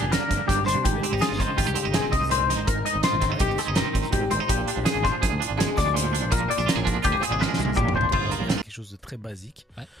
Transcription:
Already playing: clean electric guitar G2 G3 D4 G4 G#4
0.02 picked electric bass F1
0.12 clean electric guitar D3 A#3 A#4, snare, closed hi-hat
0.31 picked electric bass G1, kick, snare, closed hi-hat
0.48 picked electric bass G1, clean electric guitar G2 G4, kick, snare, closed hi-hat
0.66 picked electric bass G1, clean electric guitar D4 C5, closed hi-hat
0.85 picked electric bass G#1, clean electric guitar G#2 G4, kick, closed hi-hat
1.03 clean electric guitar C4, closed hi-hat
1.13 picked electric bass G#1, clean electric guitar D#4
1.21 clean electric guitar F4 G#4, snare, closed hi-hat
1.32 picked electric bass G1
1.40 clean electric guitar D#3 D#4 C5, kick, closed hi-hat
1.58 picked electric bass G#1, clean electric guitar F4 G4, kick, closed hi-hat
1.67 picked electric bass C2, clean electric guitar G4
1.75 clean electric guitar C4, closed hi-hat
1.85 picked electric bass G1, clean electric guitar D#4
1.94 clean electric guitar D#3 C4 G#4, snare, closed hi-hat
2.12 picked electric bass C2, clean electric guitar D#5, kick, closed hi-hat
2.30 clean electric guitar G#2 C5, closed hi-hat
2.50 clean electric guitar D#4, snare, closed hi-hat
2.58 picked electric bass G#1
2.67 picked electric bass G#1, clean electric guitar G#2 A#4, kick, closed hi-hat
2.85 clean electric guitar D#4 D#5, closed hi-hat
2.95 picked electric bass G#1
3.03 clean electric guitar F4 C5, snare, closed hi-hat
3.13 picked electric bass G#1
3.21 clean electric guitar D#3 C4, kick, snare, closed hi-hat
3.32 clean electric guitar D#4
3.39 picked electric bass C2, clean electric guitar G4, kick, closed hi-hat
3.49 picked electric bass G1
3.58 clean electric guitar C4 G#4, closed hi-hat
3.68 picked electric bass G1, clean electric guitar D#4
3.75 clean electric guitar D#3 C4 A#4, snare, closed hi-hat
3.95 picked electric bass G#1, kick, closed hi-hat
4.12 picked electric bass G#1, clean electric guitar G#2 G4, kick, closed hi-hat
4.31 picked electric bass G#1, clean electric guitar C4 C5, closed hi-hat
4.40 clean electric guitar D#4
4.49 picked electric bass A#1, clean electric guitar A#2 G4, kick, closed hi-hat
4.67 clean electric guitar D4, closed hi-hat
4.77 picked electric bass A#1
4.85 clean electric guitar G#4, snare, closed hi-hat
4.95 picked electric bass G#1
5.03 clean electric guitar F3 D4 C5, kick, snare, closed hi-hat
5.22 picked electric bass A#1, clean electric guitar G#4, kick, snare, closed hi-hat
5.32 picked electric bass D2
5.40 clean electric guitar D4, closed hi-hat
5.51 picked electric bass G#1
5.57 clean electric guitar F2 G#3 G#4, snare, closed hi-hat
5.78 picked electric bass D2, clean electric guitar D5, kick, snare, closed hi-hat
5.94 clean electric guitar A#2 C5, snare, closed hi-hat
6.13 clean electric guitar D4, closed hi-hat
6.23 picked electric bass A#1
6.31 picked electric bass A#1, clean electric guitar A#2 A#4, kick, closed hi-hat
6.48 clean electric guitar C4 D5, closed hi-hat
6.58 picked electric bass A#1, clean electric guitar D4
6.66 clean electric guitar F4 A#4, snare, closed hi-hat
6.76 picked electric bass A#1, clean electric guitar G#4
6.84 clean electric guitar F3 D4, kick, closed hi-hat
7.02 picked electric bass D2, clean electric guitar F4 G4, kick, closed hi-hat
7.12 picked electric bass G#1, clean electric guitar G#4
7.21 clean electric guitar C4 G#4, closed hi-hat
7.31 picked electric bass G#1, clean electric guitar D4
7.39 clean electric guitar F2 G#3 A#4, snare
7.54 snare
7.59 picked electric bass C2
7.65 high tom
7.76 picked electric bass A#1, clean electric guitar A#2 G4, kick, mid tom
7.88 mid tom
7.95 picked electric bass G#1, clean electric guitar D4 C5
8.01 floor tom
8.12 picked electric bass G1, clean electric guitar G2 F4 C5, kick, crash
8.31 clean electric guitar A#3 A#4, closed hi-hat
8.40 picked electric bass A#1
8.48 clean electric guitar C4, snare, closed hi-hat
8.58 clean electric guitar D4

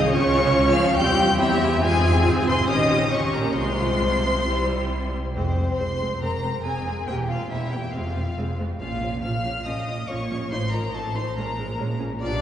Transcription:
Already playing: double bass section C2, violin section D#5 D#6
0.11 double bass section C#2, cello section C#3, viola section C#4 F4, violin section C#5 C#6
0.53 double bass section C#2
0.74 cello section F3, violin section F5 F6
0.96 double bass section E2, cello section G3, viola section C4 G4, violin section G5 G6
1.39 cello section E2, viola section C4 G4, violin section E4 E5
1.82 double bass section F2, cello section G#2, viola section C4 F4, violin section G#4 G#5
2.25 double bass section G#1
2.47 cello section C3, violin section C5 C6
2.68 double bass section A#1, cello section D#3, viola section C#4 G4, violin section D#5 D#6
3.12 cello section C#3, viola section C#4 G4, violin section C#5 C#6
3.34 cello section A#2, violin section A#4 A#5
3.56 double bass section C2, cello section C3, viola section G#3 F4, violin section C5 C6
4.46 double bass section C2, viola section G3 E4
5.35 double bass section F1, cello section F2, viola section G#3 C4, violin section C4 C5
5.57 viola section G#3 C4
5.78 double bass section F1, cello section F2, viola section G#3 C4, violin section C5 C6
6.00 viola section G#3 C4
6.21 double bass section F1, cello section F2, viola section G#3 C4, violin section A#4 A#5
6.43 viola section G#3 C4
6.64 double bass section F1, cello section F2, viola section G#3 C4, violin section G#4 G#5
6.86 viola section G#3 C4
7.07 double bass section E1, cello section E2, viola section A#3 C4, violin section G4 G5
7.29 viola section A#3 C4, violin section F4 F5
7.51 double bass section E1, cello section E2, viola section A#3 C4, violin section E4 E5
7.72 viola section A#3 C4, violin section G4 G5
7.93 double bass section F1, cello section F2, viola section G#3 C4, violin section F4 F5
8.16 viola section G#3 C4
8.37 double bass section F1, cello section F2, viola section G#3 C4
8.59 viola section G#3 C4
8.80 double bass section A#1, cello section A#2, viola section F3 C#4, violin section F4 F5
9.01 viola section F3 C#4
9.23 double bass section A#1, cello section A#2, viola section F3 C#4, violin section F5 F6
9.44 viola section F3 C#4
9.66 double bass section A#1, cello section A#2, viola section F3 C#4, violin section D#5 D#6
9.88 viola section F3 C#4
10.09 double bass section A#1, cello section A#2, viola section F3 C#4, violin section C#5 C#6
10.30 viola section F3 C#4
10.51 double bass section A1, cello section A2, viola section F3 D#4, violin section C5 C6
10.72 viola section F3 D#4, violin section A#4 A#5
10.93 double bass section A1, cello section A2, viola section F3 D#4, violin section A4 A5
11.14 viola section F3 D#4, violin section C5 C6
11.36 double bass section A#1, cello section A#2, viola section G#3 C#4, violin section A#4 A#5
11.57 viola section G#3 C#4
11.79 double bass section A#1, cello section A#2, viola section G#3 C#4
12.00 viola section G#3 C#4
12.21 double bass section B1, cello section B2, viola section F3 F4, violin section D4 D5
12.32 viola section G3 G4

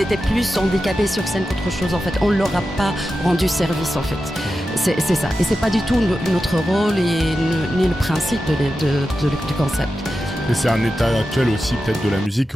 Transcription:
Already playing: picked electric bass F#1, distorted electric guitar F#2 C#3 F#3 A3 C#4, lead electric guitar G5
0.21 picked electric bass F#1, distorted electric guitar F#2 C#3 F#3 A3 C#4, lead electric guitar A5, kick, ride
0.54 picked electric bass F#1, distorted electric guitar F#2 C#3 F#3 A3 C#4, lead electric guitar F#5, snare, ride
0.86 picked electric bass C#2, distorted electric guitar F#2 C#3 F#3 A3 C#4, lead electric guitar A5, ride
1.18 picked electric bass A1, distorted electric guitar F#2 C#3 F#3 A3 C#4, lead electric guitar A5, ride
1.50 picked electric bass G1, distorted electric guitar G2 D3 G3 B3 D4, lead electric guitar B5, kick, ride
1.81 picked electric bass G1, distorted electric guitar G2 D3 G3 B3 D4, lead electric guitar A5, ride
2.13 picked electric bass G1, distorted electric guitar G2 D3 G3 B3 D4, lead electric guitar B5, kick, ride
2.45 picked electric bass G1, distorted electric guitar G2 D3 G3 B3 D4, snare, ride
2.77 picked electric bass D2, distorted electric guitar G2 D3 G3 B3 D4, lead electric guitar A5, ride
3.08 picked electric bass C#2, distorted electric guitar G2 D3 G3 B3 D4, lead electric guitar G5, ride
3.39 picked electric bass D2, distorted electric guitar D3 F#3 A3 D4, lead electric guitar E5, kick, ride
3.72 picked electric bass D2, distorted electric guitar D3 F#3 A3 D4, ride
4.03 picked electric bass D2, distorted electric guitar D3 F#3 A3 D4, lead electric guitar E5, kick, ride
4.35 picked electric bass D2, distorted electric guitar D3 F#3 A3 D4, lead electric guitar F#5, snare, ride
4.67 picked electric bass A2, distorted electric guitar D3 F#3 A3 D4, lead electric guitar A5, ride
4.98 picked electric bass D2, distorted electric guitar D3 F#3 A3 D4, lead electric guitar A5, ride
5.30 picked electric bass A1, distorted electric guitar A2 E3 A3 C#4 E4, lead electric guitar B5, kick, crash
5.61 picked electric bass A1, distorted electric guitar A2 E3 A3 C#4 E4, lead electric guitar A5, ride
5.92 picked electric bass A1, distorted electric guitar A2 E3 A3 C#4 E4, kick, ride
6.25 picked electric bass A1, distorted electric guitar A2 E3 A3 C#4 E4, lead electric guitar A5, snare, ride
6.57 picked electric bass E2, distorted electric guitar A2 E3 A3 C#4 E4, ride
6.74 lead electric guitar F#5
6.88 picked electric bass A1, distorted electric guitar A2 E3 A3 C#4 E4, lead electric guitar G5, ride
7.19 picked electric bass F#1, distorted electric guitar F#2 C#3 F#3 A3 C#4, lead electric guitar F#5, kick, ride
7.51 picked electric bass F#1, distorted electric guitar F#2 C#3 F#3 A3 C#4, ride
7.83 picked electric bass F#1, distorted electric guitar F#2 C#3 F#3 A3 C#4, kick, ride
8.14 picked electric bass F#1, distorted electric guitar F#2 C#3 F#3 A3 C#4, lead electric guitar A5, snare, ride
8.46 picked electric bass C#2, distorted electric guitar F#2 C#3 F#3 A3 C#4, ride
8.78 picked electric bass F#1, distorted electric guitar F#2 C#3 F#3 A3 C#4, ride
9.09 picked electric bass G1, distorted electric guitar G2 D3 G3 B3 D4, lead electric guitar D5, kick, ride
9.40 picked electric bass G1, distorted electric guitar G2 D3 G3 B3 D4, ride
9.71 picked electric bass G1, distorted electric guitar G2 D3 G3 B3 D4, lead electric guitar F#5, kick, ride
10.03 picked electric bass G1, distorted electric guitar G2 D3 G3 B3 D4, lead electric guitar F#5, snare, ride
10.17 lead electric guitar G5
10.34 picked electric bass D2, distorted electric guitar G2 D3 G3 B3 D4, ride
10.66 distorted electric guitar G2 D3 G3 B3 D4, ride
10.70 picked electric bass G1, lead electric guitar G5
10.98 picked electric bass D2, distorted electric guitar D3 F#3 A3 D4, lead electric guitar A5, kick, ride
11.30 picked electric bass D2, distorted electric guitar D3 F#3 A3 D4, ride
11.63 picked electric bass D2, distorted electric guitar D3 F#3 A3 D4, kick, ride
11.94 picked electric bass D2, distorted electric guitar D3 F#3 A3 D4, snare, ride

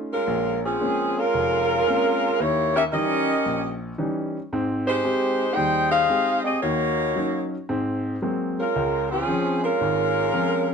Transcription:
Already playing: grand piano A3 C#4 D#4 F4
0.13 saxophone section G#3 C#4 F4 A#4
0.27 grand piano A#1
0.66 saxophone section F3 C4 C#4 G#4
0.81 grand piano G#3 A#3 C4 C#4
1.18 saxophone section G#3 C#4 F4 A#4
1.33 grand piano F1
1.87 grand piano G#3 A#3 C4 C#4
2.40 grand piano D#2, saxophone section A#3 E4 G4 C#5
2.76 saxophone section C#4 G4 A#4 E5
2.92 grand piano E3 G3 C#4 D#4, saxophone section C#4 G4 A#4 D#5
3.46 grand piano A#1
3.98 grand piano E3 G3 C#4 D#4
4.53 grand piano G#2 C4
4.88 saxophone section G#3 D#4 G4 C5
5.04 grand piano G#3 C4 G4
5.54 grand piano D#2 G3, saxophone section D#4 G#4 C5 G5
5.91 saxophone section D#4 G#4 C5 F5
6.10 grand piano G#3 C4 G4
6.45 saxophone section C4 G4 G#4 D#5
6.61 grand piano D#2, saxophone section A#3 D#4 F#4 C#5
7.16 grand piano F#3 C#4 D#4
7.69 grand piano G#2 C4
8.22 grand piano F#3 G#3 A#3 C4
8.59 saxophone section G#3 C#4 F4 A#4
8.76 grand piano C#2
9.11 saxophone section F3 C4 C#4 G#4
9.28 grand piano F3 C4 C#4
9.63 saxophone section G#3 C#4 F4 A#4
9.80 grand piano G#1
10.33 grand piano F3 C4 C#4

